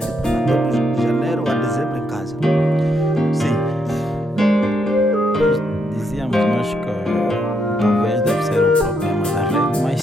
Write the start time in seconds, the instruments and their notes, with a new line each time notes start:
Already playing: tine electric piano C3 E3 A#3 A#4 C5 C#5 E5, nylon-string guitar G3
0.24 nylon-string guitar A#3 D#4 F4, shaker
0.45 tine electric piano C3 D#4 F4 G4, nylon-string guitar C3
0.50 tine electric piano A#4 D5
0.73 nylon-string guitar A#3 D#4 F4
0.97 nylon-string guitar A#3 D#4 F4, alto flute F4
1.23 alto flute D4
1.46 nylon-string guitar G3 A#3 D#4 F4, alto flute F4
2.40 tine electric piano D#3 F4 G4, nylon-string guitar D#3 A#3 C#4 G4
2.45 tine electric piano A#4 C#5
2.94 alto flute G4
3.16 nylon-string guitar A#3 C#4 G4, alto flute D#4
3.40 nylon-string guitar A#2, alto flute G4
3.88 nylon-string guitar A#3 C#4 G4
4.36 tine electric piano G#3 G4 A#4, nylon-string guitar G#3 D4 G4 C5
4.41 tine electric piano C5 D5
4.62 nylon-string guitar D4 G4 C5
4.86 nylon-string guitar D4 G4 C5
4.90 alto flute C5
5.13 alto flute G#4
5.34 nylon-string guitar D#3 D4 G4 C5
5.39 alto flute A#4
6.30 tine electric piano F3 G4, nylon-string guitar F3 G#3 D#4 G4
6.34 tine electric piano C5 D#5
7.05 nylon-string guitar G#3 D4 F4
7.28 nylon-string guitar A#2, tine electric piano A#3 F4 G#4 C5
7.33 alto flute D4, tine electric piano D5
7.56 alto flute F4
7.79 nylon-string guitar G#3 D4 F4, alto flute G#4
8.04 alto flute C5
8.24 tine electric piano D#3 F4 G4, nylon-string guitar D#3 G3 D4 F4, shaker
8.29 tine electric piano A#4 D5, alto flute D5
8.51 alto flute A#4, shaker
8.75 shaker
8.80 alto flute G4
8.96 alto flute D#4
9.00 nylon-string guitar G3 D4 F4, shaker
9.13 alto flute F4
9.24 nylon-string guitar A#2, shaker
9.29 alto flute G4
9.49 nylon-string guitar G3 D4 F4, alto flute D4, shaker
9.72 tine electric piano D#3 F4 G4 A#4 D#5, shaker